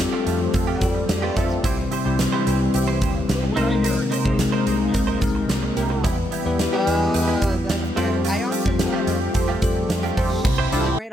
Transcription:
Already playing: analog synth pad F3 A3 C4 G4, tine electric piano G3 C4 F4 A4
0.12 clean electric guitar A3 F4 G4
0.26 fingered electric bass F2, clean electric guitar A3 F4 G4, closed hi-hat
0.40 muted clean electric guitar stroke
0.54 fingered electric bass F2, analog polysynth C4 F4 A4, muted clean electric guitar stroke, kick, closed hi-hat
0.67 clean electric guitar A3 F4 G4
0.81 fingered electric bass F2, tine electric piano G3 C4 F4 A4, muted clean electric guitar stroke, kick, closed hi-hat
0.95 muted clean electric guitar stroke
1.09 fingered electric bass F2, muted clean electric guitar stroke, snare, closed hi-hat
1.22 clean electric guitar A3 F4 G4, tine electric piano B4 D5
1.36 fingered electric bass F2, clean electric guitar A3 F4 G4, analog polysynth C4 F4 A4, tine electric piano C5 E5, kick, closed hi-hat
1.50 tine electric piano A4 C5, muted clean electric guitar stroke
1.64 fingered electric bass C2, tine electric piano C3 G3 C4 E4 C5, analog synth pad E3 G3 C4, clean electric guitar E4 G4 C5, kick, closed hi-hat
1.78 muted clean electric guitar stroke
1.91 clean electric guitar E4 G4 C5, closed hi-hat
2.05 fingered electric bass C2, tine electric piano G3 C4 E4 G4, clean electric guitar E4 G4 C5
2.19 muted clean electric guitar stroke, snare, closed hi-hat
2.32 tine electric piano G3 C4 E4 B4, clean electric guitar E4 G4 C5
2.46 fingered electric bass C2, clean electric guitar E4 G4 C5, closed hi-hat
2.60 muted clean electric guitar stroke
2.74 fingered electric bass C2, analog polysynth C4 E4 G4, muted clean electric guitar stroke, closed hi-hat
2.88 clean electric guitar E4 G4 C5
3.01 fingered electric bass D2, clean electric guitar E4 G4 C5, kick, closed hi-hat
3.15 muted clean electric guitar stroke
3.29 fingered electric bass C2, muted clean electric guitar stroke, snare, closed hi-hat
3.43 muted clean electric guitar stroke
3.56 fingered electric bass C2, tine electric piano C3 G#3 C4 D#4 A#4, analog synth pad C3 G#3 A#3 D#4, analog polysynth C4 D#4 A#4, clean electric guitar D#4 A#4 C5, closed hi-hat
3.70 clean electric guitar D#4 A#4 C5
3.84 clean electric guitar D#4 A#4 C5, closed hi-hat
4.11 clean electric guitar D#4 A#4 C5, closed hi-hat
4.25 fingered electric bass C2, tine electric piano G#3 C4 D#4 G#4, clean electric guitar D#4 A#4 C5, kick
4.39 muted clean electric guitar stroke, snare, closed hi-hat
4.52 clean electric guitar D#4 A#4 C5
4.66 fingered electric bass C2, clean electric guitar D#4 A#4 C5, closed hi-hat
4.80 muted clean electric guitar stroke
4.94 fingered electric bass C2, analog polysynth C4 D#4 A#4, muted clean electric guitar stroke, kick, closed hi-hat
5.07 clean electric guitar D#4 A#4 C5
5.21 fingered electric bass C2, tine electric piano G#3 C4 D#4 A#4, muted clean electric guitar stroke, kick, closed hi-hat
5.35 muted clean electric guitar stroke
5.49 fingered electric bass C2, muted clean electric guitar stroke, snare, closed hi-hat
5.63 muted clean electric guitar stroke
5.77 fingered electric bass C2, analog polysynth E4 G4 A#4, closed hi-hat
5.90 muted clean electric guitar stroke
6.04 fingered electric bass E2, analog synth pad E3 G3 B3 G4, tine electric piano E3 G3 B3 E4 B4, clean electric guitar B3 E4 G4, kick, closed hi-hat
6.18 muted clean electric guitar stroke
6.31 clean electric guitar B3 E4 G4, closed hi-hat
6.45 fingered electric bass E2, tine electric piano G3 B3 E4 B4, clean electric guitar B3 E4 G4
6.59 muted clean electric guitar stroke, snare, closed hi-hat
6.73 tine electric piano G3 B3 E4 B4, clean electric guitar B3 E4 G4
6.87 fingered electric bass E2, clean electric guitar B3 E4 G4, closed hi-hat
7.01 muted clean electric guitar stroke
7.14 fingered electric bass E2, analog polysynth E4 G4 B4, muted clean electric guitar stroke, closed hi-hat
7.28 clean electric guitar B3 E4 G4
7.42 fingered electric bass F2, clean electric guitar B3 E4 G4, kick, closed hi-hat
7.55 muted clean electric guitar stroke
7.69 fingered electric bass E2, muted clean electric guitar stroke, snare, closed hi-hat
7.83 muted clean electric guitar stroke
7.96 fingered electric bass F2, analog synth pad F3 A3 C4 G4, tine electric piano G3 C4 F4 A4, clean electric guitar A3 F4 G4, analog polysynth G4 A4 C5, closed hi-hat
8.10 clean electric guitar A3 F4 G4
8.24 clean electric guitar A3 F4 G4, closed hi-hat
8.38 muted clean electric guitar stroke
8.51 clean electric guitar A3 F4 G4, closed hi-hat
8.65 fingered electric bass F2, tine electric piano G3 C4 F4 C5, clean electric guitar A3 F4 G4, kick
8.79 muted clean electric guitar stroke, snare, closed hi-hat
8.93 clean electric guitar A3 F4 G4
9.07 fingered electric bass F2, clean electric guitar A3 F4 G4, closed hi-hat
9.20 muted clean electric guitar stroke
9.34 fingered electric bass F2, analog polysynth G4 A4 C5, muted clean electric guitar stroke, kick, closed hi-hat
9.48 clean electric guitar A3 F4 G4
9.61 fingered electric bass F2, tine electric piano G3 C4 F4 A4, kick, closed hi-hat
9.76 muted clean electric guitar stroke
9.89 fingered electric bass F2, muted clean electric guitar stroke, snare, closed hi-hat
10.03 clean electric guitar A3 F4 G4
10.17 fingered electric bass F2, clean electric guitar A3 F4 G4, analog polysynth G4 A4 C5, kick, open hi-hat
10.31 muted clean electric guitar stroke
10.44 fingered electric bass C2, tine electric piano C3 E4 G4 C5, analog synth pad E3 G3 C4 G4, muted clean electric guitar stroke, kick, crash
10.58 clean electric guitar E4 G4 C5
10.72 fingered electric bass C2, analog polysynth D4 F4 A4, tine electric piano E4 G4 C5, clean electric guitar E4 G4 C5, closed hi-hat
10.86 analog polysynth C4 E4 G4, muted clean electric guitar stroke

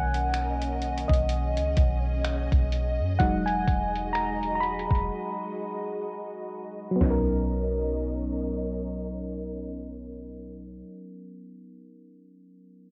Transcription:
Already playing: 808-style bass B1, fm electric piano D#3 A#3 C#4 F#5 G#5, string section C#4 A#4 D#5
0.14 closed hi-hat
0.34 finger snap, closed hi-hat
0.62 closed hi-hat
0.82 closed hi-hat
0.98 closed hi-hat
1.08 808-style bass B1, fm electric piano D#5, kick
1.13 closed hi-hat
1.29 string section G#4, closed hi-hat
1.57 808-style bass C#2, closed hi-hat
1.77 808-style bass B1, kick, closed hi-hat
2.25 finger snap, closed hi-hat
2.52 808-style bass B1, kick, closed hi-hat
2.72 closed hi-hat
3.00 808-style bass F#2
3.19 808-style bass E1, fm electric piano F#3 G#3 D#4 F#5, string section G#3 F#4, kick, closed hi-hat
3.46 fm electric piano G#5, closed hi-hat
3.68 808-style bass E1, kick, closed hi-hat
3.96 closed hi-hat
4.13 fm electric piano A#5, finger snap, closed hi-hat
4.43 closed hi-hat
4.55 fm electric piano A#5
4.60 fm electric piano B5, closed hi-hat
4.79 closed hi-hat
4.91 808-style bass E1, kick
4.95 closed hi-hat
6.91 fm electric piano F#3
6.96 fm electric piano B3
7.00 808-style bass B1, string section C#4 A#4 D#5, fm electric piano C#4, snare, floor tom, open hi-hat
7.06 fm electric piano D#4
7.10 fm electric piano A#4

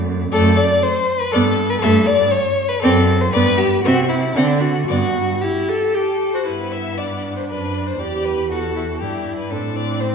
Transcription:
Already playing: cello F#2, viola A3, violin D5
0.31 cello F#2, viola A3, violin A4 D5
0.57 violin D5
0.83 violin C5
1.20 violin B4
1.32 cello G2, viola B3, violin A4 D5
1.70 violin B4
1.81 cello G2, viola A3, violin A4 E5
2.06 violin D5
2.31 violin C#5
2.69 violin B4
2.82 cello F#2, viola C4, violin A4 D5
3.21 violin C5
3.32 cello G2, viola B3, violin B4 D5
3.58 violin G4
3.83 cello C3, viola C4, violin F#4 E5
4.09 violin E4
4.35 cello D3, viola C4, violin D4 F#5
4.61 violin F#4
4.87 cello G2, viola B3, violin F#4 D5
5.42 viola E4, violin G4
5.69 viola A4
5.95 viola G4, violin A4
6.34 viola F#4, violin C5
6.47 cello G2, violin B3 B4, viola E4
6.72 violin E5
6.98 viola D4, violin D5
7.36 violin C5
7.49 cello F#2, violin D4 B4
7.87 violin C5
8.00 cello E2, viola G4, violin G4 D5
8.25 violin B4
8.50 violin F#4 A4, viola F#4
8.76 violin E4
9.01 cello G2, violin D4 G4, viola E4
9.38 violin B4
9.51 cello A2, violin C4 A4, viola D4
9.76 violin D5
10.00 viola C4, violin C5

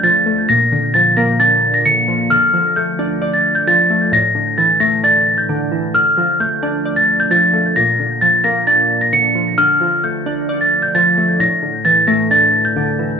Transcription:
Already playing: synth keys D3 F3 A3 D4 D5
0.03 synth keys F3, celesta A6
0.26 synth keys A3
0.49 synth keys A#2, celesta A#6
0.72 synth keys D3
0.94 synth keys F3, celesta A6
1.17 synth keys A#3, celesta A#6
1.40 synth keys D4, celesta A6
1.74 celesta A#6
1.85 synth keys D3, celesta C#7
2.08 synth keys F3
2.30 synth keys D3, celesta F6
2.53 synth keys F3
2.76 synth keys A3, celesta G6
2.99 synth keys D4
3.22 synth keys D5
3.34 celesta A6
3.55 celesta G6
3.67 synth keys F3, celesta A6
3.90 synth keys A3
4.12 synth keys A2, celesta A#6
4.35 synth keys D3
4.58 synth keys E3, celesta A6
4.80 synth keys A3, celesta A#6
5.03 synth keys D4, celesta A6
5.38 celesta G6
5.49 synth keys D3
5.72 synth keys E3
5.94 synth keys D3, celesta F6
6.18 synth keys F3
6.40 synth keys A3, celesta G6
6.63 synth keys D4
6.85 synth keys D5
6.96 celesta A6
7.20 celesta G6
7.31 synth keys F3, celesta A6
7.53 synth keys A3
7.76 synth keys A#2, celesta A#6
7.99 synth keys D3
8.21 synth keys F3, celesta A6
8.44 synth keys A#3, celesta A#6
8.67 synth keys D4, celesta A6
9.01 celesta A#6
9.13 synth keys D3, celesta C#7
9.35 synth keys F3
9.58 synth keys D3, celesta F6
9.81 synth keys F3
10.04 synth keys A3, celesta G6
10.26 synth keys D4
10.49 synth keys D5
10.61 celesta A6
10.82 celesta G6
10.95 synth keys F3, celesta A6
11.18 synth keys A3
11.40 synth keys A2, celesta A#6
11.62 synth keys D3
11.85 synth keys E3, celesta A6
12.07 synth keys A3, celesta A#6
12.31 synth keys D4, celesta A6
12.65 celesta G6
12.76 synth keys D3
12.99 synth keys E3

